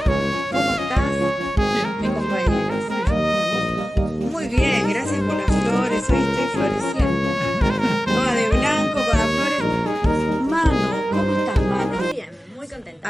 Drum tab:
SD |-oo-o-o---o-o-|-oo-o-o---o-o-|--ooooo---oooo|-oo-o-o---o-o-|
BD |o-------o-----|o-------o-----|o-------o-----|o-------o-----|

SD |-oo-o-o---o-o-|-oo-o-o---o-o-|--o-oooo-oo-o-|-oo-o-o---o-o-|
BD |o-------o-----|o-------o-----|o-------o-----|o-------o-----|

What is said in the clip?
¿Cómo estás? Bien. Mi compañero. Bien. ¿Y vos? Muy bien, gracias por las flores. Hoy estoy floricienta. Toda de blanco con las flores. Manu, ¿cómo estás, Manu? Muy bien, muy contenta.